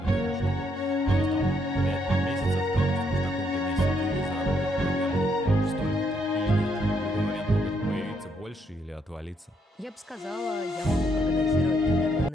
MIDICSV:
0, 0, Header, 1, 12, 480
1, 0, Start_track
1, 0, Tempo, 674157
1, 51, Time_signature, 4, 2, 24, 8
1, 8747, End_track
2, 0, Start_track
2, 0, Title_t, "Flute"
2, 0, Program_c, 0, 73
2, 7257, Note_on_c, 0, 77, 62
2, 7729, Note_on_c, 0, 75, 83
2, 7740, Note_off_c, 0, 77, 0
2, 8682, Note_on_c, 0, 72, 82
2, 8693, Note_off_c, 0, 75, 0
2, 8747, Note_off_c, 0, 72, 0
2, 8747, End_track
3, 0, Start_track
3, 0, Title_t, "Violin section"
3, 0, Program_c, 1, 48
3, 50, Note_on_c, 1, 78, 73
3, 53, Note_on_c, 1, 82, 76
3, 3862, Note_off_c, 1, 78, 0
3, 3892, Note_off_c, 1, 82, 0
3, 3893, Note_on_c, 1, 75, 74
3, 3893, Note_on_c, 1, 80, 74
3, 5783, Note_off_c, 1, 75, 0
3, 5812, Note_off_c, 1, 80, 0
3, 7741, Note_on_c, 1, 68, 68
3, 7742, Note_on_c, 1, 77, 71
3, 7959, Note_off_c, 1, 68, 0
3, 8224, Note_on_c, 1, 65, 55
3, 8281, Note_off_c, 1, 65, 0
3, 8460, Note_on_c, 1, 68, 59
3, 8517, Note_off_c, 1, 68, 0
3, 8702, Note_on_c, 1, 68, 71
3, 8747, Note_off_c, 1, 68, 0
3, 8747, Note_off_c, 1, 77, 0
3, 8747, End_track
4, 0, Start_track
4, 0, Title_t, "Violin section"
4, 0, Program_c, 2, 48
4, 52, Note_on_c, 2, 70, 71
4, 275, Note_off_c, 2, 70, 0
4, 287, Note_on_c, 2, 73, 70
4, 517, Note_off_c, 2, 73, 0
4, 525, Note_on_c, 2, 73, 73
4, 763, Note_off_c, 2, 73, 0
4, 767, Note_on_c, 2, 75, 77
4, 1004, Note_off_c, 2, 75, 0
4, 1007, Note_on_c, 2, 73, 81
4, 1725, Note_on_c, 2, 82, 82
4, 1729, Note_off_c, 2, 73, 0
4, 1963, Note_off_c, 2, 82, 0
4, 1964, Note_on_c, 2, 70, 72
4, 2203, Note_off_c, 2, 70, 0
4, 2211, Note_on_c, 2, 73, 83
4, 2434, Note_off_c, 2, 73, 0
4, 2443, Note_on_c, 2, 73, 85
4, 2682, Note_off_c, 2, 73, 0
4, 2693, Note_on_c, 2, 75, 85
4, 2926, Note_on_c, 2, 73, 88
4, 2932, Note_off_c, 2, 75, 0
4, 3649, Note_off_c, 2, 73, 0
4, 3651, Note_on_c, 2, 82, 91
4, 3891, Note_off_c, 2, 82, 0
4, 3891, Note_on_c, 2, 72, 78
4, 4127, Note_on_c, 2, 75, 83
4, 4131, Note_off_c, 2, 72, 0
4, 4356, Note_off_c, 2, 75, 0
4, 4364, Note_on_c, 2, 75, 72
4, 4603, Note_off_c, 2, 75, 0
4, 4611, Note_on_c, 2, 77, 69
4, 4842, Note_on_c, 2, 75, 71
4, 4851, Note_off_c, 2, 77, 0
4, 5565, Note_on_c, 2, 70, 57
4, 5566, Note_off_c, 2, 75, 0
4, 5803, Note_off_c, 2, 70, 0
4, 7250, Note_on_c, 2, 77, 63
4, 7702, Note_off_c, 2, 77, 0
4, 7726, Note_on_c, 2, 75, 83
4, 8682, Note_on_c, 2, 72, 74
4, 8688, Note_off_c, 2, 75, 0
4, 8747, Note_off_c, 2, 72, 0
4, 8747, End_track
5, 0, Start_track
5, 0, Title_t, "Viola section"
5, 0, Program_c, 3, 48
5, 54, Note_on_c, 3, 73, 62
5, 55, Note_off_c, 3, 73, 0
5, 55, Note_on_c, 3, 73, 79
5, 277, Note_off_c, 3, 73, 0
5, 293, Note_on_c, 3, 66, 51
5, 350, Note_off_c, 3, 66, 0
5, 773, Note_on_c, 3, 73, 76
5, 995, Note_off_c, 3, 73, 0
5, 1013, Note_on_c, 3, 66, 59
5, 1070, Note_off_c, 3, 66, 0
5, 1254, Note_on_c, 3, 70, 62
5, 1311, Note_off_c, 3, 70, 0
5, 1500, Note_on_c, 3, 73, 83
5, 1719, Note_off_c, 3, 73, 0
5, 1735, Note_on_c, 3, 66, 66
5, 1792, Note_off_c, 3, 66, 0
5, 1975, Note_on_c, 3, 73, 77
5, 2196, Note_off_c, 3, 73, 0
5, 2213, Note_on_c, 3, 66, 54
5, 2270, Note_off_c, 3, 66, 0
5, 2695, Note_on_c, 3, 73, 78
5, 2916, Note_off_c, 3, 73, 0
5, 2941, Note_on_c, 3, 66, 64
5, 2998, Note_off_c, 3, 66, 0
5, 3180, Note_on_c, 3, 70, 64
5, 3237, Note_off_c, 3, 70, 0
5, 3416, Note_on_c, 3, 73, 80
5, 3637, Note_off_c, 3, 73, 0
5, 3654, Note_on_c, 3, 66, 59
5, 3711, Note_off_c, 3, 66, 0
5, 3899, Note_on_c, 3, 68, 72
5, 3900, Note_on_c, 3, 72, 68
5, 4119, Note_off_c, 3, 68, 0
5, 4136, Note_on_c, 3, 60, 52
5, 4193, Note_off_c, 3, 60, 0
5, 4616, Note_on_c, 3, 68, 66
5, 4837, Note_off_c, 3, 68, 0
5, 4856, Note_on_c, 3, 60, 57
5, 4913, Note_off_c, 3, 60, 0
5, 5093, Note_on_c, 3, 63, 53
5, 5150, Note_off_c, 3, 63, 0
5, 5323, Note_on_c, 3, 68, 59
5, 5550, Note_off_c, 3, 68, 0
5, 5566, Note_on_c, 3, 60, 48
5, 5623, Note_off_c, 3, 60, 0
5, 5787, Note_off_c, 3, 72, 0
5, 8691, Note_on_c, 3, 68, 68
5, 8747, Note_off_c, 3, 68, 0
5, 8747, End_track
6, 0, Start_track
6, 0, Title_t, "French horn section"
6, 0, Program_c, 4, 60
6, 48, Note_on_c, 4, 58, 85
6, 273, Note_off_c, 4, 58, 0
6, 291, Note_on_c, 4, 61, 90
6, 522, Note_off_c, 4, 61, 0
6, 531, Note_on_c, 4, 61, 98
6, 766, Note_off_c, 4, 61, 0
6, 772, Note_on_c, 4, 63, 92
6, 1012, Note_off_c, 4, 63, 0
6, 1012, Note_on_c, 4, 61, 93
6, 1732, Note_off_c, 4, 61, 0
6, 1732, Note_on_c, 4, 70, 100
6, 1972, Note_off_c, 4, 70, 0
6, 1972, Note_on_c, 4, 58, 89
6, 2207, Note_off_c, 4, 58, 0
6, 2213, Note_on_c, 4, 61, 88
6, 2452, Note_off_c, 4, 61, 0
6, 2461, Note_on_c, 4, 61, 96
6, 2691, Note_off_c, 4, 61, 0
6, 2698, Note_on_c, 4, 63, 89
6, 2934, Note_on_c, 4, 61, 102
6, 2935, Note_off_c, 4, 63, 0
6, 3651, Note_on_c, 4, 70, 98
6, 3652, Note_off_c, 4, 61, 0
6, 3886, Note_off_c, 4, 70, 0
6, 3886, Note_on_c, 4, 60, 91
6, 4126, Note_on_c, 4, 63, 85
6, 4129, Note_off_c, 4, 60, 0
6, 4352, Note_off_c, 4, 63, 0
6, 4361, Note_on_c, 4, 63, 94
6, 4597, Note_on_c, 4, 65, 77
6, 4601, Note_off_c, 4, 63, 0
6, 4831, Note_on_c, 4, 63, 90
6, 4839, Note_off_c, 4, 65, 0
6, 5561, Note_off_c, 4, 63, 0
6, 5562, Note_on_c, 4, 58, 69
6, 5806, Note_off_c, 4, 58, 0
6, 7246, Note_on_c, 4, 65, 74
6, 7700, Note_off_c, 4, 65, 0
6, 7726, Note_on_c, 4, 63, 93
6, 8688, Note_off_c, 4, 63, 0
6, 8690, Note_on_c, 4, 60, 87
6, 8747, Note_off_c, 4, 60, 0
6, 8747, End_track
7, 0, Start_track
7, 0, Title_t, "Trombone section"
7, 0, Program_c, 5, 61
7, 7740, Note_on_c, 5, 48, 59
7, 7742, Note_on_c, 5, 56, 63
7, 8747, Note_off_c, 5, 48, 0
7, 8747, Note_off_c, 5, 56, 0
7, 8747, End_track
8, 0, Start_track
8, 0, Title_t, "Cello section"
8, 0, Program_c, 6, 48
8, 49, Note_on_c, 6, 42, 84
8, 106, Note_off_c, 6, 42, 0
8, 289, Note_on_c, 6, 42, 61
8, 346, Note_off_c, 6, 42, 0
8, 772, Note_on_c, 6, 42, 82
8, 829, Note_off_c, 6, 42, 0
8, 1011, Note_on_c, 6, 42, 58
8, 1068, Note_off_c, 6, 42, 0
8, 1252, Note_on_c, 6, 42, 63
8, 1309, Note_off_c, 6, 42, 0
8, 1494, Note_on_c, 6, 42, 82
8, 1551, Note_off_c, 6, 42, 0
8, 1735, Note_on_c, 6, 42, 58
8, 1792, Note_off_c, 6, 42, 0
8, 1969, Note_on_c, 6, 42, 91
8, 2025, Note_off_c, 6, 42, 0
8, 2211, Note_on_c, 6, 42, 64
8, 2268, Note_off_c, 6, 42, 0
8, 2685, Note_on_c, 6, 42, 85
8, 2742, Note_off_c, 6, 42, 0
8, 2928, Note_on_c, 6, 42, 60
8, 2985, Note_off_c, 6, 42, 0
8, 3168, Note_on_c, 6, 42, 62
8, 3225, Note_off_c, 6, 42, 0
8, 3407, Note_on_c, 6, 42, 80
8, 3464, Note_off_c, 6, 42, 0
8, 3645, Note_on_c, 6, 42, 59
8, 3702, Note_off_c, 6, 42, 0
8, 3889, Note_on_c, 6, 44, 90
8, 3946, Note_off_c, 6, 44, 0
8, 4127, Note_on_c, 6, 44, 56
8, 4184, Note_off_c, 6, 44, 0
8, 4610, Note_on_c, 6, 44, 78
8, 4667, Note_off_c, 6, 44, 0
8, 4850, Note_on_c, 6, 44, 49
8, 4907, Note_off_c, 6, 44, 0
8, 5088, Note_on_c, 6, 44, 54
8, 5145, Note_off_c, 6, 44, 0
8, 5331, Note_on_c, 6, 44, 66
8, 5388, Note_off_c, 6, 44, 0
8, 5574, Note_on_c, 6, 44, 42
8, 5631, Note_off_c, 6, 44, 0
8, 7730, Note_on_c, 6, 41, 80
8, 7787, Note_off_c, 6, 41, 0
8, 8212, Note_on_c, 6, 41, 47
8, 8269, Note_off_c, 6, 41, 0
8, 8452, Note_on_c, 6, 41, 57
8, 8509, Note_off_c, 6, 41, 0
8, 8693, Note_on_c, 6, 41, 73
8, 8747, Note_off_c, 6, 41, 0
8, 8747, End_track
9, 0, Start_track
9, 0, Title_t, "Double bass section"
9, 0, Program_c, 7, 48
9, 49, Note_on_c, 7, 30, 76
9, 106, Note_off_c, 7, 30, 0
9, 287, Note_on_c, 7, 30, 55
9, 344, Note_off_c, 7, 30, 0
9, 770, Note_on_c, 7, 30, 78
9, 827, Note_off_c, 7, 30, 0
9, 1008, Note_on_c, 7, 30, 62
9, 1065, Note_off_c, 7, 30, 0
9, 1250, Note_on_c, 7, 30, 59
9, 1307, Note_off_c, 7, 30, 0
9, 1491, Note_on_c, 7, 30, 83
9, 1548, Note_off_c, 7, 30, 0
9, 1730, Note_on_c, 7, 30, 58
9, 1787, Note_off_c, 7, 30, 0
9, 1972, Note_on_c, 7, 30, 85
9, 2029, Note_off_c, 7, 30, 0
9, 2215, Note_on_c, 7, 30, 64
9, 2272, Note_off_c, 7, 30, 0
9, 2696, Note_on_c, 7, 30, 84
9, 2753, Note_off_c, 7, 30, 0
9, 2938, Note_on_c, 7, 30, 60
9, 2995, Note_off_c, 7, 30, 0
9, 3176, Note_on_c, 7, 30, 58
9, 3233, Note_off_c, 7, 30, 0
9, 3412, Note_on_c, 7, 30, 77
9, 3469, Note_off_c, 7, 30, 0
9, 3657, Note_on_c, 7, 30, 57
9, 3714, Note_off_c, 7, 30, 0
9, 3895, Note_on_c, 7, 32, 76
9, 3952, Note_off_c, 7, 32, 0
9, 4133, Note_on_c, 7, 32, 54
9, 4190, Note_off_c, 7, 32, 0
9, 4611, Note_on_c, 7, 32, 71
9, 4668, Note_off_c, 7, 32, 0
9, 4851, Note_on_c, 7, 32, 54
9, 4908, Note_off_c, 7, 32, 0
9, 5095, Note_on_c, 7, 32, 47
9, 5152, Note_off_c, 7, 32, 0
9, 5332, Note_on_c, 7, 32, 67
9, 5389, Note_off_c, 7, 32, 0
9, 5576, Note_on_c, 7, 32, 45
9, 5633, Note_off_c, 7, 32, 0
9, 7737, Note_on_c, 7, 29, 72
9, 7793, Note_off_c, 7, 29, 0
9, 8217, Note_on_c, 7, 29, 53
9, 8274, Note_off_c, 7, 29, 0
9, 8454, Note_on_c, 7, 29, 55
9, 8510, Note_off_c, 7, 29, 0
9, 8691, Note_on_c, 7, 29, 76
9, 8747, Note_off_c, 7, 29, 0
9, 8747, End_track
10, 0, Start_track
10, 0, Title_t, "Tuba"
10, 0, Program_c, 8, 58
10, 52, Note_on_c, 8, 30, 79
10, 148, Note_off_c, 8, 30, 0
10, 286, Note_on_c, 8, 30, 59
10, 383, Note_off_c, 8, 30, 0
10, 766, Note_on_c, 8, 30, 77
10, 863, Note_off_c, 8, 30, 0
10, 1006, Note_on_c, 8, 30, 58
10, 1103, Note_off_c, 8, 30, 0
10, 1249, Note_on_c, 8, 30, 59
10, 1345, Note_off_c, 8, 30, 0
10, 1483, Note_on_c, 8, 30, 82
10, 1580, Note_off_c, 8, 30, 0
10, 1731, Note_on_c, 8, 30, 58
10, 1827, Note_off_c, 8, 30, 0
10, 1972, Note_on_c, 8, 30, 83
10, 2068, Note_off_c, 8, 30, 0
10, 2213, Note_on_c, 8, 30, 64
10, 2309, Note_off_c, 8, 30, 0
10, 2691, Note_on_c, 8, 30, 84
10, 2787, Note_off_c, 8, 30, 0
10, 2929, Note_on_c, 8, 30, 58
10, 3025, Note_off_c, 8, 30, 0
10, 3171, Note_on_c, 8, 30, 63
10, 3267, Note_off_c, 8, 30, 0
10, 3408, Note_on_c, 8, 30, 80
10, 3505, Note_off_c, 8, 30, 0
10, 3651, Note_on_c, 8, 30, 57
10, 3747, Note_off_c, 8, 30, 0
10, 3888, Note_on_c, 8, 32, 81
10, 3984, Note_off_c, 8, 32, 0
10, 4129, Note_on_c, 8, 32, 56
10, 4226, Note_off_c, 8, 32, 0
10, 4613, Note_on_c, 8, 32, 69
10, 4708, Note_off_c, 8, 32, 0
10, 4848, Note_on_c, 8, 32, 50
10, 4944, Note_off_c, 8, 32, 0
10, 5091, Note_on_c, 8, 32, 53
10, 5187, Note_off_c, 8, 32, 0
10, 5329, Note_on_c, 8, 32, 67
10, 5426, Note_off_c, 8, 32, 0
10, 5577, Note_on_c, 8, 32, 42
10, 5672, Note_off_c, 8, 32, 0
10, 7736, Note_on_c, 8, 29, 79
10, 7831, Note_off_c, 8, 29, 0
10, 8211, Note_on_c, 8, 29, 55
10, 8307, Note_off_c, 8, 29, 0
10, 8455, Note_on_c, 8, 29, 52
10, 8550, Note_off_c, 8, 29, 0
10, 8698, Note_on_c, 8, 29, 75
10, 8747, Note_off_c, 8, 29, 0
10, 8747, End_track
11, 0, Start_track
11, 0, Title_t, "Cymbal swell"
11, 0, Program_c, 10, 119
11, 5812, Note_on_c, 10, 60, 45
11, 7732, Note_off_c, 10, 60, 0
11, 8747, End_track
12, 0, Start_track
12, 0, Title_t, "Impact"
12, 0, Program_c, 11, 103
12, 7735, Note_on_c, 11, 60, 66
12, 8747, Note_off_c, 11, 60, 0
12, 8747, End_track
0, 0, End_of_file